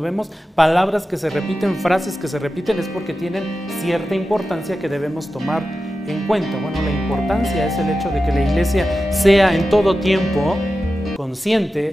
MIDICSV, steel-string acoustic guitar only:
0, 0, Header, 1, 2, 480
1, 0, Start_track
1, 0, Tempo, 682594
1, 903, Time_signature, 4, 2, 24, 8
1, 7849, End_track
2, 0, Start_track
2, 0, Title_t, "Steel-string acoustic guitar"
2, 0, Program_c, 0, 25
2, 906, Note_on_c, 0, 48, 55
2, 908, Note_on_c, 0, 55, 66
2, 914, Note_on_c, 0, 60, 64
2, 916, Note_on_c, 0, 63, 62
2, 919, Note_on_c, 0, 67, 67
2, 1145, Note_off_c, 0, 48, 0
2, 1146, Note_off_c, 0, 55, 0
2, 1146, Note_off_c, 0, 67, 0
2, 1149, Note_off_c, 0, 60, 0
2, 1150, Note_off_c, 0, 63, 0
2, 1155, Note_on_c, 0, 67, 41
2, 1163, Note_on_c, 0, 63, 41
2, 1169, Note_on_c, 0, 60, 33
2, 1864, Note_off_c, 0, 60, 0
2, 1867, Note_on_c, 0, 55, 51
2, 1871, Note_off_c, 0, 63, 0
2, 1872, Note_on_c, 0, 60, 54
2, 1873, Note_on_c, 0, 63, 56
2, 1878, Note_off_c, 0, 67, 0
2, 1880, Note_on_c, 0, 67, 53
2, 2346, Note_off_c, 0, 55, 0
2, 2347, Note_off_c, 0, 60, 0
2, 2349, Note_on_c, 0, 55, 49
2, 2356, Note_on_c, 0, 60, 48
2, 2361, Note_off_c, 0, 63, 0
2, 2363, Note_off_c, 0, 67, 0
2, 2364, Note_on_c, 0, 63, 51
2, 2366, Note_on_c, 0, 67, 57
2, 2578, Note_off_c, 0, 67, 0
2, 2585, Note_off_c, 0, 63, 0
2, 2587, Note_on_c, 0, 67, 57
2, 2588, Note_off_c, 0, 55, 0
2, 2589, Note_off_c, 0, 60, 0
2, 2592, Note_on_c, 0, 58, 51
2, 2593, Note_on_c, 0, 63, 50
2, 2596, Note_on_c, 0, 51, 48
2, 2596, Note_on_c, 0, 55, 45
2, 3064, Note_off_c, 0, 67, 0
2, 3067, Note_on_c, 0, 67, 48
2, 3069, Note_off_c, 0, 58, 0
2, 3076, Note_off_c, 0, 63, 0
2, 3078, Note_on_c, 0, 63, 42
2, 3084, Note_on_c, 0, 58, 36
2, 3786, Note_off_c, 0, 55, 0
2, 3789, Note_on_c, 0, 55, 53
2, 3790, Note_off_c, 0, 58, 0
2, 3799, Note_off_c, 0, 63, 0
2, 3799, Note_on_c, 0, 58, 54
2, 3802, Note_on_c, 0, 63, 61
2, 3807, Note_off_c, 0, 67, 0
2, 3809, Note_on_c, 0, 67, 57
2, 4269, Note_off_c, 0, 58, 0
2, 4270, Note_off_c, 0, 55, 0
2, 4273, Note_on_c, 0, 55, 58
2, 4277, Note_on_c, 0, 58, 52
2, 4279, Note_off_c, 0, 63, 0
2, 4282, Note_on_c, 0, 63, 53
2, 4283, Note_off_c, 0, 67, 0
2, 4286, Note_on_c, 0, 67, 61
2, 4501, Note_off_c, 0, 67, 0
2, 4505, Note_off_c, 0, 63, 0
2, 4510, Note_off_c, 0, 55, 0
2, 4510, Note_on_c, 0, 67, 61
2, 4512, Note_off_c, 0, 58, 0
2, 4514, Note_on_c, 0, 63, 51
2, 4516, Note_on_c, 0, 60, 44
2, 4520, Note_off_c, 0, 51, 0
2, 4521, Note_on_c, 0, 55, 50
2, 4522, Note_on_c, 0, 48, 44
2, 4731, Note_off_c, 0, 48, 0
2, 4739, Note_off_c, 0, 55, 0
2, 4740, Note_on_c, 0, 48, 74
2, 4741, Note_off_c, 0, 60, 0
2, 4741, Note_off_c, 0, 63, 0
2, 4746, Note_off_c, 0, 67, 0
2, 4747, Note_on_c, 0, 55, 73
2, 4750, Note_on_c, 0, 60, 81
2, 4750, Note_on_c, 0, 63, 81
2, 4755, Note_on_c, 0, 67, 81
2, 5221, Note_off_c, 0, 48, 0
2, 5226, Note_off_c, 0, 60, 0
2, 5229, Note_on_c, 0, 48, 66
2, 5230, Note_off_c, 0, 55, 0
2, 5233, Note_on_c, 0, 55, 60
2, 5234, Note_off_c, 0, 63, 0
2, 5234, Note_on_c, 0, 60, 66
2, 5237, Note_off_c, 0, 67, 0
2, 5237, Note_on_c, 0, 63, 70
2, 5239, Note_on_c, 0, 67, 75
2, 5451, Note_off_c, 0, 55, 0
2, 5456, Note_off_c, 0, 60, 0
2, 5460, Note_on_c, 0, 55, 51
2, 5463, Note_off_c, 0, 63, 0
2, 5464, Note_on_c, 0, 60, 55
2, 5467, Note_off_c, 0, 67, 0
2, 5468, Note_off_c, 0, 48, 0
2, 5472, Note_on_c, 0, 63, 53
2, 5476, Note_on_c, 0, 67, 51
2, 5837, Note_off_c, 0, 67, 0
2, 5845, Note_off_c, 0, 63, 0
2, 5846, Note_off_c, 0, 55, 0
2, 5846, Note_on_c, 0, 67, 45
2, 5849, Note_off_c, 0, 60, 0
2, 5854, Note_on_c, 0, 63, 42
2, 5859, Note_on_c, 0, 60, 37
2, 5939, Note_off_c, 0, 60, 0
2, 5939, Note_off_c, 0, 63, 0
2, 5941, Note_on_c, 0, 55, 45
2, 5944, Note_off_c, 0, 67, 0
2, 5948, Note_on_c, 0, 60, 56
2, 5948, Note_on_c, 0, 63, 53
2, 5953, Note_on_c, 0, 67, 59
2, 6172, Note_off_c, 0, 55, 0
2, 6174, Note_on_c, 0, 48, 63
2, 6176, Note_off_c, 0, 63, 0
2, 6177, Note_off_c, 0, 60, 0
2, 6181, Note_off_c, 0, 67, 0
2, 6181, Note_on_c, 0, 55, 63
2, 6185, Note_on_c, 0, 60, 68
2, 6185, Note_on_c, 0, 63, 67
2, 6189, Note_on_c, 0, 67, 66
2, 6403, Note_off_c, 0, 55, 0
2, 6412, Note_on_c, 0, 55, 50
2, 6414, Note_off_c, 0, 60, 0
2, 6416, Note_off_c, 0, 63, 0
2, 6416, Note_on_c, 0, 58, 52
2, 6419, Note_off_c, 0, 48, 0
2, 6420, Note_off_c, 0, 67, 0
2, 6425, Note_on_c, 0, 63, 53
2, 6428, Note_on_c, 0, 67, 51
2, 6553, Note_off_c, 0, 67, 0
2, 6561, Note_on_c, 0, 67, 43
2, 6562, Note_off_c, 0, 55, 0
2, 6565, Note_off_c, 0, 58, 0
2, 6567, Note_off_c, 0, 63, 0
2, 6575, Note_on_c, 0, 63, 39
2, 6579, Note_on_c, 0, 58, 34
2, 6652, Note_off_c, 0, 58, 0
2, 6652, Note_off_c, 0, 63, 0
2, 6652, Note_on_c, 0, 51, 65
2, 6657, Note_off_c, 0, 67, 0
2, 6657, Note_on_c, 0, 55, 68
2, 6660, Note_on_c, 0, 58, 65
2, 6660, Note_on_c, 0, 63, 73
2, 6665, Note_on_c, 0, 67, 64
2, 7132, Note_off_c, 0, 55, 0
2, 7135, Note_off_c, 0, 58, 0
2, 7137, Note_off_c, 0, 51, 0
2, 7139, Note_off_c, 0, 67, 0
2, 7140, Note_on_c, 0, 51, 66
2, 7141, Note_on_c, 0, 55, 65
2, 7143, Note_on_c, 0, 58, 69
2, 7147, Note_off_c, 0, 63, 0
2, 7148, Note_on_c, 0, 67, 70
2, 7150, Note_on_c, 0, 63, 74
2, 7371, Note_off_c, 0, 55, 0
2, 7378, Note_off_c, 0, 58, 0
2, 7379, Note_on_c, 0, 55, 48
2, 7381, Note_off_c, 0, 63, 0
2, 7382, Note_off_c, 0, 51, 0
2, 7386, Note_off_c, 0, 67, 0
2, 7386, Note_on_c, 0, 58, 55
2, 7390, Note_on_c, 0, 63, 51
2, 7397, Note_on_c, 0, 67, 54
2, 7763, Note_off_c, 0, 67, 0
2, 7765, Note_off_c, 0, 55, 0
2, 7769, Note_off_c, 0, 58, 0
2, 7770, Note_off_c, 0, 63, 0
2, 7771, Note_on_c, 0, 67, 48
2, 7778, Note_on_c, 0, 63, 46
2, 7784, Note_on_c, 0, 58, 40
2, 7849, Note_off_c, 0, 58, 0
2, 7849, Note_off_c, 0, 63, 0
2, 7849, Note_off_c, 0, 67, 0
2, 7849, End_track
0, 0, End_of_file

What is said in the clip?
vemos palabras que se repiten, frases que se repiten, es porque tienen cierta importancia que debemos tomar en cuenta. Bueno, la importancia es el hecho de que la iglesia sea en todo tiempo consciente